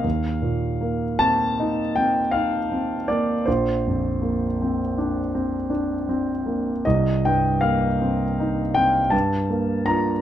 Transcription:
\new Staff \with { instrumentName = "Grand piano" } { \time 9/8 \key bes \major \tempo 4. = 53 << { f''4. a''4 g''8 f''4 d''8 | c''2. r4. | ees''8 g''8 f''4. g''8 a''4 bes''8 | } \\ { ees,8 bes,8 bes8 c'8 ees'8 c'8 ees'8 c'8 bes8 | bes,,8 f,8 bes8 c'8 d'8 c'8 d'8 c'8 bes8 | c,8 g,8 bes8 c'8 ees'8 c'8 g,8 bes8 <d' f'>8 | } >> }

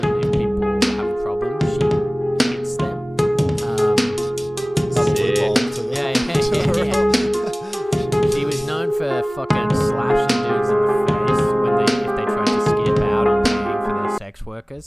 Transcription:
<<
  \new Staff \with { instrumentName = "Synth keys" } { \time 4/4 \key f \minor \tempo 4 = 152 aes'4. aes'4 f'4 g'8 | f'8 aes'2~ aes'8 f'4 | aes'4. aes'4 f'4 g'8 | f'8 aes'2~ aes'8 f'4 |
aes'4. aes'4 f'4 g'8 | f'8 aes'2~ aes'8 f'4 | aes'4. aes'4 f'4 g'8 | f'8 aes'2~ aes'8 f'4 |
aes'4. aes'4 f'4 g'8 | }
  \new Staff \with { instrumentName = "Grand piano" } { \time 4/4 \key f \minor r1 | r1 | r1 | r1 |
r1 | r1 | aes8 c'8 aes8 f'8 aes8 g'8 aes8 aes'8 | aes8 c'8 aes8 f'8 aes8 g'8 aes8 aes'8 |
aes8 c'8 aes8 f'8 aes8 g'8 aes8 aes'8 | }
  \new Staff \with { instrumentName = "808-style bass" } { \clef bass \time 4/4 \key f \minor f,,8 f,,16 c,4.~ c,16 r4. | f,,8 f,,16 f,,2~ f,,16 f,,4 | f,,8 f,16 f,,2. r16 | f,,8 f,,16 f,,4.~ f,,16 r4. |
f,,8 f,,16 c,4.~ c,16 r4. | f,,8 f,,16 f,,4~ f,,16 r2 | f,,8 f,16 f,,2. r16 | f,,8 f,,16 f,,4.~ f,,16 r4. |
f,,8 f,,16 c,4.~ c,16 r4. | }
  \new DrumStaff \with { instrumentName = "Drums" } \drummode { \time 4/4 bd8 bd16 bd16 r4 sn4 r4 | bd8 bd16 bd16 r4 sn4 bd4 | <hh bd>8 <hh bd>16 bd16 hh8 hh8 <hh sn>8 hh8 hh8 hh8 | <hh bd>8 <hh bd>16 bd16 hh8 hh8 <hh sn>8 hh8 hh8 <hh sn>8 |
<hh bd>8 <hh bd>16 bd16 hh8 hh8 <hh sn>8 hh8 hh8 hh8 | <hh bd>8 <hh bd>16 bd16 hh8 hho8 r4 r4 | bd8 bd16 bd16 r4 sn4 r4 | bd8 bd16 bd16 r4 sn4 r8 sn8 |
bd8 bd16 bd16 r4 sn4 r4 | }
>>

